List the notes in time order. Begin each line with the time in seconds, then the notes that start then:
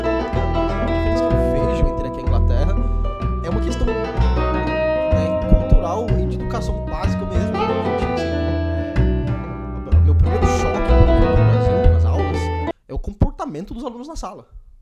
Already playing: B1 B3 E4
0.04 E4 A4
0.19 B3 G4
0.32 E1 E2
0.37 G4
0.53 G3 E4
0.69 G3 E4
0.82 B3
0.87 E4
1.15 B3
1.29 B1 E2 B3
1.60 B1 B3
1.78 B3
2.24 E1 E2
2.57 G4
2.77 B3
3.04 D5
3.20 B1 E2
3.51 B1 E4
3.68 B3 E4 A4
3.87 E4 A4
4.04 B3 G4
4.14 B1 B2 F#3
4.20 C4 A4
4.36 F#3 D#4
4.54 F#3 D#4
4.63 F#3 D#4
4.95 C4
5.11 F#2 B2 C4
5.42 F#2 C4
5.60 F#3 C4
6.08 B1 B2
6.40 D#4
6.58 D#3
6.87 D#4
7.04 F#2 D#4
7.34 F#2 A3
7.52 D#3 C4 A4
7.68 C4 A4
7.85 B3 G4
7.98 E2 B3 G4
8.17 E4
8.32 D4
8.48 E3
8.77 D4
8.96 B1 B2 D4
9.27 B1 G3
9.44 E3
9.92 E2
10.24 G3 B3 G4
10.41 E3 B3 G4
10.59 B3 G4
10.74 G3 E4
10.86 B1 B2 B3
10.90 E4
11.06 B3 E4
11.16 F#2 A3
11.22 D#3 B3
11.35 A2 D#3 B3
11.53 B3
11.65 F#2 A3
11.83 E2
12.14 D4
12.19 G4
12.30 E3 A4
12.61 D4
12.67 E4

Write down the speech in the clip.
é complicado. É que, assim, a diferença que eu vejo entre aqui e a Inglaterra é uma questão, né, cultural e de educação básica mesmo, realmente, assim, é... Meu primeiro choque quando eu vim pro Brasil, nas aulas, é o comportamento dos alunos na sala.